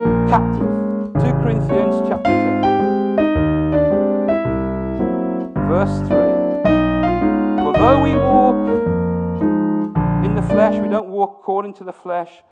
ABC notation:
X:1
M:4/4
L:1/8
Q:"Swing" 1/4=109
K:Cblyd
V:1 name="Grand piano"
[B,B]2 z4 ^c2 | [Ff] [=G=g]2 [Ee]2 [=D=d]2 [_F_f]- | [_F_f]3 z3 [=D=d]2 | [^D^d] [Ff]2 [^F^f] [Dd] [^C^c]2 [B,B]- |
[B,B]2 z4 =d2 |]
V:2 name="Grand piano" clef=bass
[B,,,B,,]2 [A,B,D] z [=A,,,^C,]2 [=G,=A,=B,^C] z | [A,,=C]2 [A,C=G] z E,,2 [A,CG] z | =C,,2 [^F,B,=C=E] z [=G,,,=G,,]2 [F,B,CE] z | =B,,,2 [^G,=B,^C^D] z ^F,,,2 [G,B,CD] z |
F,,2 [F,A,E] z [B,,,=D,]2 [A,B,=D] z |]